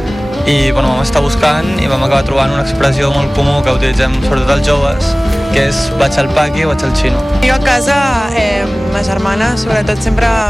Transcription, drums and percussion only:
0.06 kick, snare
0.32 cross-stick, snare
0.58 snare
0.84 kick, snare
1.10 kick, snare
1.36 cross-stick, snare
1.62 snare
1.88 kick, snare
2.14 kick, cross-stick, snare
2.40 snare
2.66 snare
2.92 kick, snare
3.18 kick, cross-stick, snare
3.44 snare
3.70 cross-stick, snare
3.95 kick, snare
4.21 kick, snare
4.47 cross-stick, snare
4.73 snare
4.99 kick, snare
5.25 kick, snare
5.51 cross-stick, snare
5.77 snare
6.03 kick, snare
6.29 kick, cross-stick, snare
6.55 snare
6.81 snare
7.07 kick, snare
7.33 kick, cross-stick, snare
7.59 snare
7.86 cross-stick, snare
8.12 kick, snare
8.38 kick, snare
8.65 cross-stick, snare
8.91 snare
9.16 kick, snare
9.43 kick, snare
9.69 cross-stick, snare
9.95 snare
10.21 kick, snare

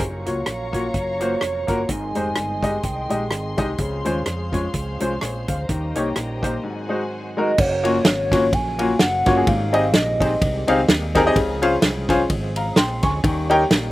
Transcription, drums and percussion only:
0.00 kick, closed hi-hat
0.26 closed hi-hat
0.46 cross-stick, closed hi-hat
0.73 kick, closed hi-hat
0.94 kick, closed hi-hat
1.20 closed hi-hat
1.41 cross-stick, closed hi-hat
1.68 kick, closed hi-hat
1.89 kick, closed hi-hat
2.15 closed hi-hat
2.35 cross-stick, closed hi-hat
2.63 kick, cross-stick, closed hi-hat
2.83 kick, closed hi-hat
3.10 closed hi-hat
3.31 cross-stick, closed hi-hat
3.58 kick, cross-stick, closed hi-hat
3.78 kick, closed hi-hat
4.05 closed hi-hat
4.26 cross-stick, closed hi-hat
4.53 kick, cross-stick, closed hi-hat
4.74 kick, closed hi-hat
5.00 closed hi-hat
5.21 cross-stick, closed hi-hat
5.48 kick, closed hi-hat
5.69 kick, closed hi-hat
5.95 closed hi-hat
6.16 cross-stick, closed hi-hat
6.43 kick, closed hi-hat
7.58 kick, crash
7.85 ride
8.05 snare, ride
8.32 kick, snare, ride
8.53 kick, ride
8.79 ride
8.99 snare, ride
9.26 kick, snare, ride
9.47 kick, ride
9.74 ride
9.94 snare, ride
10.21 kick, ride
10.42 kick, ride
10.68 ride
10.89 snare, ride
11.15 kick, snare, ride
11.36 kick, ride
11.62 ride
11.82 snare, ride
12.09 kick, snare, ride
12.30 kick, ride
12.56 ride
12.76 snare, ride
13.03 kick, snare, ride
13.24 kick, ride
13.51 ride
13.71 snare, ride

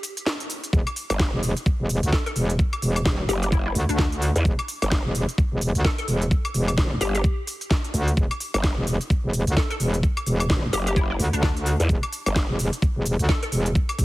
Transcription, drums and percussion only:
0.03 open hi-hat, cabasa
0.17 closed hi-hat, cabasa
0.26 snare, cabasa
0.40 closed hi-hat
0.50 open hi-hat, cabasa
0.64 closed hi-hat, cabasa
0.73 kick, cabasa
0.87 closed hi-hat, high woodblock
0.96 open hi-hat, cabasa
1.10 closed hi-hat, cabasa, high woodblock
1.19 kick, snare, cabasa
1.43 open hi-hat, cabasa
1.57 closed hi-hat, cabasa
1.66 kick, cabasa
1.89 open hi-hat, cabasa
2.03 closed hi-hat, cabasa
2.13 kick, snare, cabasa
2.26 closed hi-hat
2.36 open hi-hat, cabasa
2.50 closed hi-hat, cabasa
2.59 kick, cabasa
2.73 closed hi-hat, high woodblock
2.82 open hi-hat, cabasa
2.96 closed hi-hat, cabasa, high woodblock
3.05 kick, snare, cabasa
3.29 open hi-hat, cabasa
3.43 closed hi-hat, cabasa
3.52 kick, cabasa
3.75 open hi-hat, cabasa
3.89 closed hi-hat, cabasa
3.99 kick, snare, cabasa
4.12 closed hi-hat
4.22 open hi-hat, cabasa
4.36 closed hi-hat, cabasa
4.45 kick, cabasa
4.59 closed hi-hat, high woodblock
4.68 open hi-hat, cabasa
4.82 closed hi-hat, cabasa, high woodblock
4.92 kick, snare, cabasa
5.15 open hi-hat, cabasa
5.29 closed hi-hat, cabasa
5.38 kick, cabasa
5.61 open hi-hat, cabasa
5.75 closed hi-hat, cabasa
5.85 kick, snare, cabasa
5.98 closed hi-hat
6.08 open hi-hat, cabasa
6.22 closed hi-hat, cabasa
6.31 kick, cabasa
6.45 closed hi-hat, high woodblock
6.54 open hi-hat, cabasa
6.68 closed hi-hat, cabasa, high woodblock
6.78 kick, snare, cabasa
7.01 open hi-hat, cabasa
7.15 closed hi-hat, cabasa
7.24 kick, cabasa
7.47 open hi-hat, cabasa
7.61 closed hi-hat, cabasa
7.71 kick, snare, cabasa
7.84 closed hi-hat
7.94 open hi-hat, cabasa
8.08 closed hi-hat, cabasa
8.17 kick, cabasa
8.31 closed hi-hat, high woodblock
8.40 open hi-hat, cabasa
8.54 closed hi-hat, cabasa, high woodblock
8.64 kick, snare, cabasa
8.87 open hi-hat, cabasa
9.01 closed hi-hat, cabasa
9.10 kick, cabasa
9.33 open hi-hat, cabasa
9.47 closed hi-hat, cabasa
9.57 kick, snare, cabasa
9.71 closed hi-hat
9.80 open hi-hat, cabasa
9.94 closed hi-hat, cabasa
10.03 kick, cabasa
10.17 closed hi-hat, high woodblock
10.26 open hi-hat, cabasa
10.40 closed hi-hat, cabasa, high woodblock
10.50 kick, snare, cabasa
10.73 open hi-hat, cabasa
10.87 closed hi-hat, cabasa
10.96 kick, cabasa
11.20 open hi-hat, cabasa
11.33 closed hi-hat, cabasa
11.43 kick, snare, cabasa
11.57 closed hi-hat
11.66 open hi-hat, cabasa
11.80 closed hi-hat, cabasa
11.89 kick, cabasa
12.03 closed hi-hat, high woodblock
12.13 open hi-hat, cabasa
12.26 closed hi-hat, cabasa, high woodblock
12.36 kick, snare, cabasa
12.59 open hi-hat, cabasa
12.73 closed hi-hat, cabasa
12.82 kick, cabasa
13.06 open hi-hat, cabasa
13.19 closed hi-hat, cabasa
13.29 kick, snare, cabasa
13.43 closed hi-hat
13.52 open hi-hat, cabasa
13.66 closed hi-hat, cabasa
13.75 kick, cabasa
13.89 closed hi-hat, high woodblock
13.99 kick, open hi-hat, cabasa

